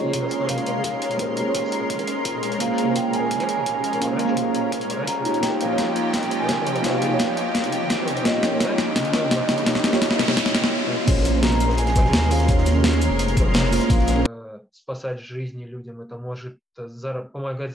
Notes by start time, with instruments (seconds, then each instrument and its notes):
Already playing: detuned saw bass A#1, analog synth pad G#3 C#4 A#4 C6, fm electric piano C#4 F4 G#4 C5, vibraphone C#5, riser
0.00 fm electric piano A#3 C#4
0.05 fm electric piano F4 G#4 C#5
0.13 kick, closed hi-hat
0.31 closed hi-hat
0.49 vibraphone F5, kick, closed hi-hat
0.58 closed hi-hat
0.66 closed hi-hat
0.84 detuned saw bass D#2, kick, closed hi-hat
1.02 vibraphone C#5, closed hi-hat
1.11 closed hi-hat
1.18 fm electric piano A#3 C#4 F4 G#4 C5, kick, closed hi-hat
1.37 closed hi-hat
1.43 fm electric piano A#3 C#4 F4
1.48 fm electric piano G#4 C#5
1.55 kick, closed hi-hat
1.72 closed hi-hat
1.81 detuned saw bass F1
1.90 kick, closed hi-hat
1.99 closed hi-hat
2.07 closed hi-hat
2.25 kick, closed hi-hat
2.43 closed hi-hat
2.52 closed hi-hat
2.59 detuned saw bass A#1, fm electric piano A#3 C#4 F4 G#4 C5, vibraphone F5, kick, closed hi-hat
2.78 closed hi-hat
2.84 fm electric piano A#3 C#4 F4
2.89 fm electric piano G#4 C5
2.96 vibraphone G5, kick, closed hi-hat
3.13 vibraphone G#5, closed hi-hat
3.31 vibraphone G#5, kick, closed hi-hat
3.40 closed hi-hat
3.49 closed hi-hat
3.66 detuned saw bass D#2, kick, closed hi-hat
3.84 closed hi-hat
3.93 closed hi-hat
4.00 fm electric piano A#3 C#4 F4 G#4 C5, vibraphone F5, kick, closed hi-hat
4.19 closed hi-hat
4.25 fm electric piano A#3 C#4 F4
4.30 fm electric piano G#4 C5
4.37 kick, closed hi-hat
4.55 closed hi-hat
4.64 detuned saw bass F1
4.72 kick, closed hi-hat
4.81 closed hi-hat
4.90 closed hi-hat
5.07 detuned saw bass C2, vibraphone A#5, kick, closed hi-hat
5.24 detuned saw bass D#2, analog synth pad F3 D#4 G4, fm electric piano A#3 D#4 F4 G4 C#5, closed hi-hat
5.34 closed hi-hat
5.41 detuned saw bass D#2, fm electric piano A#3 D#4 F4 G4 C#5, vibraphone G5, kick, snare, closed hi-hat
5.61 vibraphone F5, closed hi-hat
5.66 fm electric piano A#3 D#4 F4
5.71 fm electric piano G4 C#5
5.78 kick, snare, closed hi-hat
5.96 closed hi-hat
6.13 vibraphone G5, kick, snare, closed hi-hat
6.23 closed hi-hat
6.31 closed hi-hat
6.40 vibraphone G#5
6.49 detuned saw bass G2, kick, snare, closed hi-hat
6.66 vibraphone G5, closed hi-hat
6.76 closed hi-hat
6.82 fm electric piano A#3 D#4 F4 G4 C#5, vibraphone F5, kick, snare, closed hi-hat
7.02 closed hi-hat
7.07 fm electric piano A#3 D#4 F4
7.12 fm electric piano G4 C#5
7.19 kick, snare, closed hi-hat
7.37 closed hi-hat
7.46 detuned saw bass A#1
7.55 kick, snare, closed hi-hat
7.64 closed hi-hat
7.72 closed hi-hat
7.90 kick, snare, closed hi-hat
8.08 closed hi-hat
8.17 closed hi-hat
8.23 detuned saw bass D#2, fm electric piano A#3 D#4 F4 G4 C#5, vibraphone D#5, kick, snare, closed hi-hat
8.43 vibraphone C#5, snare, closed hi-hat
8.48 fm electric piano A#3 D#4 F4
8.53 fm electric piano G4 C#5
8.60 kick, snare, closed hi-hat
8.78 snare, closed hi-hat
8.96 vibraphone D#5, kick, snare, closed hi-hat
9.05 closed hi-hat
9.14 snare, closed hi-hat
9.31 detuned saw bass G2, kick, snare, closed hi-hat
9.49 snare, closed hi-hat
9.58 closed hi-hat
9.65 fm electric piano A#3 D#4 F4 G4 C#5, kick, snare, closed hi-hat, noise sweep
9.75 snare
9.84 snare, closed hi-hat
9.89 fm electric piano A#3 D#4 F4, snare
9.94 fm electric piano G4 C#5
10.02 kick, snare, closed hi-hat
10.11 snare
10.19 snare, closed hi-hat
10.28 detuned saw bass A#1, snare
10.37 kick, snare, closed hi-hat
10.46 snare, closed hi-hat
10.55 snare, closed hi-hat
10.64 snare
11.06 detuned saw bass A#1, analog synth pad G#3 C#4 A#4 C6, fm electric piano A#3 C#4 F4 G#4 C5, vibraphone C#5, kick, closed hi-hat, crash
11.17 snare
11.25 snare, closed hi-hat, shaker
11.31 fm electric piano A#3 C#4 F4
11.36 fm electric piano G#4 C5
11.43 vibraphone A#5, snare, closed hi-hat
11.52 snare, shaker
11.60 closed hi-hat, shaker
11.69 snare
11.77 vibraphone G#5, closed hi-hat
11.86 snare, closed hi-hat
11.96 kick, snare, closed hi-hat, shaker
12.05 snare
12.13 detuned saw bass D#2, snare, closed hi-hat
12.22 closed hi-hat
12.29 fm electric piano A#3 C#4 F4 G#4 C5, vibraphone F5, closed hi-hat, open hi-hat, shaker
12.40 snare, closed hi-hat
12.47 fm electric piano A#3 C#4 F4 G#4 C5, vibraphone C#5, kick, closed hi-hat
12.58 snare
12.66 snare, closed hi-hat, shaker
12.72 fm electric piano A#3 C#4 F4
12.77 fm electric piano G#4 C#5
12.84 snare, closed hi-hat
12.93 snare, shaker
13.02 closed hi-hat, shaker
13.11 detuned saw bass F1
13.19 closed hi-hat
13.28 closed hi-hat
13.37 kick, closed hi-hat, shaker
13.54 snare, closed hi-hat
13.64 snare
13.71 fm electric piano A#3 C#4 F4 G#4 C5, snare, closed hi-hat, open hi-hat, shaker
13.81 snare, closed hi-hat
13.88 detuned saw bass A#1, fm electric piano A#3 C#4 F4 G#4 C5, vibraphone F5, kick, closed hi-hat
13.99 snare
14.07 snare, closed hi-hat, shaker
14.13 fm electric piano A#3 C#4 F4
14.18 fm electric piano G#4 C5